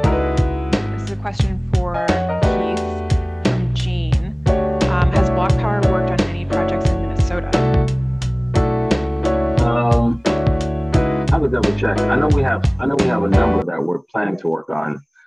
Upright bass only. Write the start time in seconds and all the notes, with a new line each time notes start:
0.04 C#2
0.72 G#1
1.40 E1
1.94 muted upright bass stroke
2.08 F2
2.43 E2
3.45 B1
4.12 D2
4.81 C2
5.50 B1
6.18 F#1
6.85 F#1
7.54 C2
8.21 B1
8.90 C#2
9.57 B1
10.12 muted upright bass stroke
10.26 D2
10.95 C#2
11.63 G#1
12.31 F#2
12.86 muted upright bass stroke
12.99 F2
13.33 E2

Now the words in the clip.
this is a question for Keith from Jean. Um, has BlocPower worked on any projects in Minnesota? Um, I to double check. I know we have. I know we have a number that we're planning to work on,